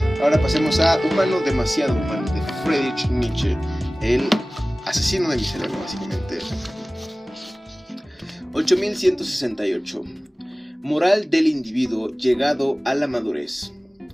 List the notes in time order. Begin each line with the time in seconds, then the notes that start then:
Already playing: G2 D3 F3 G3 A3 C4 G4 A4 F5 A5
0.16 closed hi-hat
0.33 A1 C3 E3 G3 A3 C4 E4 G4 A4 B4 G5, kick, closed hi-hat
0.54 closed hi-hat
0.72 E2, closed hi-hat
0.93 closed hi-hat
1.11 snare, closed hi-hat
1.31 muted clean electric guitar stroke, closed hi-hat
1.50 G1, muted clean electric guitar stroke, closed hi-hat
1.70 closed hi-hat
1.87 D2 C3 E3 F#3 A3 C4 D4 E4 F#4 E5 A5, kick, closed hi-hat
2.08 closed hi-hat
2.20 G4
2.27 D2 F#4, closed hi-hat
2.47 C4 D4 E4 A4, closed hi-hat
2.66 snare, closed hi-hat
2.86 closed hi-hat
3.04 A1, muted clean electric guitar stroke, kick, closed hi-hat
3.24 closed hi-hat
3.42 D2 C4 D4 E4 F#4, kick, closed hi-hat
3.63 closed hi-hat
3.81 kick, closed hi-hat
4.01 A1, closed hi-hat
4.19 snare, closed hi-hat
4.40 muted clean electric guitar stroke, closed hi-hat
4.58 A1, muted clean electric guitar stroke, closed hi-hat
4.79 closed hi-hat
4.94 G1 C3 D3 F3 G3 A3 C4 D4 F4 G4 F5, kick, closed hi-hat
5.17 closed hi-hat
5.35 G1, closed hi-hat
5.55 C4 D4 F4 G4, closed hi-hat
5.74 snare, closed hi-hat
5.94 closed hi-hat
6.12 G2 B3, muted clean electric guitar stroke, kick, closed hi-hat
6.32 closed hi-hat
6.49 A1 C3 E3 G3 A3 C4 E4 G4 A4 B4 G5, kick, closed hi-hat
6.71 closed hi-hat
6.89 E2, closed hi-hat
7.09 closed hi-hat
7.27 E4, snare, closed hi-hat
7.48 muted clean electric guitar stroke, closed hi-hat
7.66 G1, muted clean electric guitar stroke, closed hi-hat
7.86 closed hi-hat
8.02 D2 C3 E3 F#3 A3 C4 D4 E4 F#4 E5 C6, kick, closed hi-hat
8.24 closed hi-hat
8.42 D2, closed hi-hat
8.63 C4 D4 E4 F#4, closed hi-hat
8.81 snare, closed hi-hat
9.01 closed hi-hat
9.19 A1, muted clean electric guitar stroke, kick, closed hi-hat
9.39 closed hi-hat
9.57 D2 C4 D4 E4 F#4, kick, closed hi-hat
9.78 closed hi-hat
9.96 kick, closed hi-hat
10.17 A1, closed hi-hat
10.35 snare, closed hi-hat
10.54 F#2, muted clean electric guitar stroke, closed hi-hat
10.73 A1, muted clean electric guitar stroke, closed hi-hat
10.93 D2, closed hi-hat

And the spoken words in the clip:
Ahora pasemos a Humano demasiado humano de Friedrich Nietzsche, el asesino de mi cerebro, básicamente. 8168. Moral del individuo llegado a la madurez.